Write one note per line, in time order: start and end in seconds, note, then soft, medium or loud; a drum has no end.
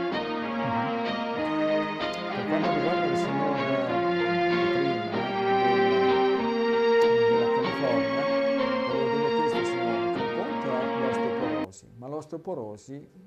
0.00 0.13 C#4 medium
0.00 0.12 F4 loud
0.00 0.13 F5 loud
0.11 0.20 G#1 loud
0.11 1.37 A#2 loud
0.11 1.35 A#3 loud
0.11 0.42 D#4 medium
0.11 1.36 A#4 loud
0.11 0.41 D#5 medium
0.11 taiko loud
0.42 0.50 G#1 medium
0.42 0.75 C#4 loud
0.42 0.51 G#4 medium
0.74 0.82 G#1 medium
0.74 1.06 C4 medium
0.74 0.82 A#4 medium
1.06 1.14 G#1 medium
1.06 1.37 A#3 medium
1.06 1.35 D#5 medium
1.37 1.45 G#1 medium
1.37 2.00 D#3 medium
1.37 3.85 G#3 loud
1.37 2.00 D#4 loud
1.37 1.47 G#4 medium
1.37 2.01 D#5 loud
1.37 taiko low medium
1.69 1.77 G#1 medium
1.69 1.78 A#4 medium
2.00 2.08 G#1 medium
2.00 2.31 F3 loud
2.00 2.32 F4 loud
2.00 2.30 D#5 loud
2.00 2.31 F5 medium
2.00 taiko medium
2.30 2.39 G#1 medium
2.30 2.47 G3 loud
2.30 2.47 G4 loud
2.30 2.40 G#4 medium
2.30 2.48 G5 loud
2.47 2.63 D#3 loud
2.47 2.63 D#4 loud
2.47 2.63 D#5 loud
2.62 2.70 A#1 medium
2.62 3.53 A#2 loud
2.62 3.25 F3 loud
2.62 3.26 F4 loud
2.62 2.92 C#5 loud
2.62 3.25 F5 loud
2.62 taiko loud
2.94 3.02 A#1 medium
2.94 3.02 F4 medium
3.25 3.33 A#1 medium
3.25 3.88 C#3 loud
3.25 3.89 C#4 loud
3.25 3.33 A#4 medium
3.25 3.89 C#5 loud
3.57 3.65 A#1 loud
3.57 3.86 C#5 loud
3.88 3.96 A#1 medium
3.88 4.50 F3 medium
3.88 5.11 F3 loud
3.88 3.96 F4 medium
3.88 4.97 F4 loud
3.88 5.14 F5 loud
3.88 taiko low medium
4.19 4.28 A#1 medium
4.19 4.27 A#4 medium
4.51 4.59 A#1 loud
4.51 4.82 G3 medium
4.51 4.80 C#5 loud
4.51 taiko medium
4.82 4.90 A#1 medium
4.82 5.13 G#3 medium
4.82 4.92 F4 medium
5.13 5.22 D#2 loud
5.13 6.37 G3 loud
5.13 5.46 A#3 loud
5.13 6.37 G4 loud
5.13 5.43 A#4 medium
5.13 6.37 G5 loud
5.13 taiko loud
5.45 5.53 D#2 medium
5.45 6.40 C4 loud
5.45 5.53 D#4 medium
5.76 5.84 D#2 medium
5.76 5.85 G4 medium
6.08 6.16 D#2 loud
6.08 6.37 A#4 medium
6.38 6.47 D#2 medium
6.38 7.02 A#3 medium
6.38 7.65 A#3 loud
6.38 6.46 D#4 medium
6.38 7.62 A#4 loud
6.38 7.65 A#5 loud
6.38 taiko low medium
6.71 6.79 D#2 medium
6.71 6.79 G4 medium
7.02 7.10 D#2 loud
7.02 7.34 G3 medium
7.02 7.32 A#4 loud
7.02 taiko medium
7.33 7.41 D#2 medium
7.33 7.65 C4 medium
7.33 7.41 D#4 medium
7.64 7.72 A#1 medium
7.64 8.55 A#2 loud
7.64 9.54 A#3 medium
7.64 8.57 C#4 loud
7.64 7.94 A#4 loud
7.64 8.58 C#5 loud
7.64 8.57 C#6 loud
7.64 taiko loud
7.96 8.04 A#1 medium
7.96 8.05 C#4 medium
8.28 8.36 A#1 medium
8.28 8.37 F4 medium
8.58 8.67 A#1 loud
8.58 8.91 C4 loud
8.58 8.89 A#4 medium
8.58 8.90 C5 loud
8.58 8.91 C6 loud
8.89 8.98 A#1 medium
8.89 9.52 A#3 loud
8.89 9.00 C#4 medium
8.89 9.53 A#4 loud
8.89 9.54 A#5 loud
8.89 taiko low medium
9.22 9.30 A#1 medium
9.22 9.30 F4 medium
9.53 9.61 A#1 medium
9.53 10.16 F3 medium
9.53 9.85 C#4 medium
9.53 10.16 F4 loud
9.53 9.83 A#4 medium
9.53 10.16 F5 medium
9.53 taiko medium
9.84 9.92 A#1 medium
9.84 10.15 A#3 medium
9.84 9.94 C#4 medium
10.15 10.23 G#1 medium
10.15 11.39 A#2 medium
10.15 11.39 A#3 loud
10.15 10.46 D#4 medium
10.15 10.46 A#4 medium
10.15 11.40 A#4 medium
10.15 taiko loud
10.47 10.56 G#1 medium
10.47 11.41 C#4 medium
10.47 10.57 D#4 medium
10.79 10.87 G#1 medium
10.79 10.88 G#4 medium
11.10 11.18 G#1 medium
11.10 11.39 A#4 medium
11.40 11.49 G#1 medium
11.40 11.64 D#3 medium
11.40 11.64 C4 medium
11.40 11.64 D#4 loud
11.40 11.51 D#4 medium
11.40 11.64 D#5 medium
11.40 taiko low medium